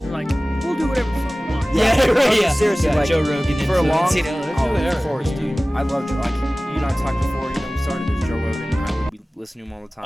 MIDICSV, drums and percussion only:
0, 0, Header, 1, 2, 480
1, 0, Start_track
1, 0, Tempo, 659341
1, 218, Time_signature, 4, 2, 24, 8
1, 6619, End_track
2, 0, Start_track
2, 0, Title_t, "Drums"
2, 213, Note_on_c, 9, 42, 90
2, 218, Note_on_c, 9, 36, 127
2, 286, Note_off_c, 9, 42, 0
2, 291, Note_off_c, 9, 36, 0
2, 445, Note_on_c, 9, 42, 69
2, 518, Note_off_c, 9, 42, 0
2, 582, Note_on_c, 9, 42, 50
2, 655, Note_off_c, 9, 42, 0
2, 691, Note_on_c, 9, 42, 82
2, 705, Note_on_c, 9, 26, 89
2, 710, Note_on_c, 9, 38, 116
2, 764, Note_off_c, 9, 42, 0
2, 778, Note_off_c, 9, 26, 0
2, 783, Note_off_c, 9, 38, 0
2, 850, Note_on_c, 9, 38, 34
2, 923, Note_off_c, 9, 38, 0
2, 942, Note_on_c, 9, 42, 72
2, 1015, Note_off_c, 9, 42, 0
2, 1087, Note_on_c, 9, 38, 39
2, 1160, Note_off_c, 9, 38, 0
2, 1175, Note_on_c, 9, 36, 101
2, 1178, Note_on_c, 9, 42, 78
2, 1248, Note_off_c, 9, 36, 0
2, 1251, Note_off_c, 9, 42, 0
2, 1300, Note_on_c, 9, 42, 48
2, 1373, Note_off_c, 9, 42, 0
2, 1406, Note_on_c, 9, 36, 83
2, 1412, Note_on_c, 9, 42, 75
2, 1479, Note_off_c, 9, 36, 0
2, 1485, Note_off_c, 9, 42, 0
2, 1554, Note_on_c, 9, 38, 30
2, 1626, Note_off_c, 9, 38, 0
2, 1649, Note_on_c, 9, 42, 87
2, 1660, Note_on_c, 9, 26, 100
2, 1665, Note_on_c, 9, 38, 123
2, 1721, Note_off_c, 9, 42, 0
2, 1733, Note_off_c, 9, 26, 0
2, 1738, Note_off_c, 9, 38, 0
2, 1904, Note_on_c, 9, 42, 79
2, 1977, Note_off_c, 9, 42, 0
2, 2035, Note_on_c, 9, 36, 110
2, 2108, Note_off_c, 9, 36, 0
2, 2130, Note_on_c, 9, 42, 87
2, 2137, Note_on_c, 9, 36, 127
2, 2203, Note_off_c, 9, 42, 0
2, 2210, Note_off_c, 9, 36, 0
2, 2367, Note_on_c, 9, 42, 73
2, 2440, Note_off_c, 9, 42, 0
2, 2501, Note_on_c, 9, 42, 50
2, 2505, Note_on_c, 9, 36, 97
2, 2574, Note_off_c, 9, 42, 0
2, 2578, Note_off_c, 9, 36, 0
2, 2610, Note_on_c, 9, 42, 77
2, 2624, Note_on_c, 9, 26, 88
2, 2629, Note_on_c, 9, 38, 107
2, 2683, Note_off_c, 9, 42, 0
2, 2697, Note_off_c, 9, 26, 0
2, 2702, Note_off_c, 9, 38, 0
2, 2769, Note_on_c, 9, 38, 32
2, 2842, Note_off_c, 9, 38, 0
2, 2862, Note_on_c, 9, 42, 69
2, 2934, Note_off_c, 9, 42, 0
2, 2989, Note_on_c, 9, 36, 93
2, 3006, Note_on_c, 9, 38, 37
2, 3061, Note_off_c, 9, 36, 0
2, 3079, Note_off_c, 9, 38, 0
2, 3098, Note_on_c, 9, 42, 79
2, 3171, Note_off_c, 9, 42, 0
2, 3223, Note_on_c, 9, 42, 48
2, 3295, Note_off_c, 9, 42, 0
2, 3328, Note_on_c, 9, 36, 78
2, 3335, Note_on_c, 9, 42, 82
2, 3401, Note_off_c, 9, 36, 0
2, 3408, Note_off_c, 9, 42, 0
2, 3472, Note_on_c, 9, 36, 86
2, 3476, Note_on_c, 9, 38, 35
2, 3545, Note_off_c, 9, 36, 0
2, 3549, Note_off_c, 9, 38, 0
2, 3571, Note_on_c, 9, 42, 86
2, 3582, Note_on_c, 9, 26, 101
2, 3587, Note_on_c, 9, 38, 121
2, 3644, Note_off_c, 9, 42, 0
2, 3655, Note_off_c, 9, 26, 0
2, 3660, Note_off_c, 9, 38, 0
2, 3818, Note_on_c, 9, 36, 83
2, 3828, Note_on_c, 9, 42, 79
2, 3891, Note_off_c, 9, 36, 0
2, 3901, Note_off_c, 9, 42, 0
2, 4058, Note_on_c, 9, 42, 92
2, 4061, Note_on_c, 9, 36, 124
2, 4131, Note_off_c, 9, 42, 0
2, 4134, Note_off_c, 9, 36, 0
2, 4288, Note_on_c, 9, 42, 69
2, 4361, Note_off_c, 9, 42, 0
2, 4426, Note_on_c, 9, 42, 51
2, 4499, Note_off_c, 9, 42, 0
2, 4533, Note_on_c, 9, 42, 74
2, 4546, Note_on_c, 9, 26, 83
2, 4551, Note_on_c, 9, 38, 115
2, 4605, Note_off_c, 9, 42, 0
2, 4619, Note_off_c, 9, 26, 0
2, 4624, Note_off_c, 9, 38, 0
2, 4691, Note_on_c, 9, 38, 34
2, 4764, Note_off_c, 9, 38, 0
2, 4784, Note_on_c, 9, 42, 72
2, 4857, Note_off_c, 9, 42, 0
2, 4929, Note_on_c, 9, 38, 36
2, 5002, Note_off_c, 9, 38, 0
2, 5018, Note_on_c, 9, 36, 95
2, 5021, Note_on_c, 9, 42, 82
2, 5091, Note_off_c, 9, 36, 0
2, 5094, Note_off_c, 9, 42, 0
2, 5145, Note_on_c, 9, 42, 51
2, 5218, Note_off_c, 9, 42, 0
2, 5249, Note_on_c, 9, 36, 82
2, 5257, Note_on_c, 9, 42, 80
2, 5322, Note_off_c, 9, 36, 0
2, 5329, Note_off_c, 9, 42, 0
2, 5399, Note_on_c, 9, 38, 31
2, 5472, Note_off_c, 9, 38, 0
2, 5492, Note_on_c, 9, 42, 79
2, 5503, Note_on_c, 9, 26, 108
2, 5509, Note_on_c, 9, 38, 119
2, 5565, Note_off_c, 9, 42, 0
2, 5576, Note_off_c, 9, 26, 0
2, 5581, Note_off_c, 9, 38, 0
2, 5752, Note_on_c, 9, 42, 82
2, 5825, Note_off_c, 9, 42, 0
2, 5880, Note_on_c, 9, 36, 104
2, 5952, Note_off_c, 9, 36, 0
2, 5978, Note_on_c, 9, 42, 90
2, 5982, Note_on_c, 9, 36, 122
2, 6051, Note_off_c, 9, 42, 0
2, 6055, Note_off_c, 9, 36, 0
2, 6212, Note_on_c, 9, 42, 74
2, 6285, Note_off_c, 9, 42, 0
2, 6348, Note_on_c, 9, 42, 49
2, 6349, Note_on_c, 9, 36, 104
2, 6420, Note_off_c, 9, 42, 0
2, 6421, Note_off_c, 9, 36, 0
2, 6455, Note_on_c, 9, 42, 77
2, 6469, Note_on_c, 9, 26, 99
2, 6474, Note_on_c, 9, 38, 112
2, 6528, Note_off_c, 9, 42, 0
2, 6542, Note_off_c, 9, 26, 0
2, 6547, Note_off_c, 9, 38, 0
2, 6619, End_track
0, 0, End_of_file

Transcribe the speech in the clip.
And we're like, we'll do whatever the fuck we want. Yeah, right. Yeah. seriously, yeah, like, Joe Rogan for a influence, long. you know, oh, whatever. of course, Yeah. dude. I love like you and I talked before. You know, we started this Joe Rogan. I li- we listen to him all the time.